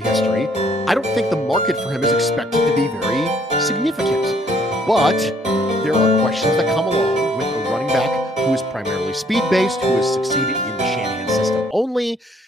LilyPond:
<<
  \new Staff \with { instrumentName = "Harpsichord" } { \time 4/4 \key f \major \tempo 4 = 62 << { f''8 a''8 g''8 f''16 e''16 f''8 g''16 bes''16 a''16 g''16 f''8 | e''8 g''8 d''8 e''8 f''8 g''8 a''4 | g''2 a''8 f''8 g''8 a''8 | } \\ { c'2 d'8 bes8 c'8 d'8 | e'16 d'16 c'16 e'16 d'8 c'16 bes16 a16 c'16 d'16 e'16 f'16 e'16 d'16 c'16 | c'8 e'8 d'8 c'16 b16 c'8 d'16 f'16 e'16 d'16 c'8 | } >> }
  \new Staff \with { instrumentName = "Harpsichord" } { \clef bass \time 4/4 \key f \major a,8 g,8 a,4 bes,8 d8 e8 d8 | c8 bes,8 a,8 g,8 a,8 bes,8 c8 d8 | e8 c8 d8 e8 c4 b,8 a,8 | }
>>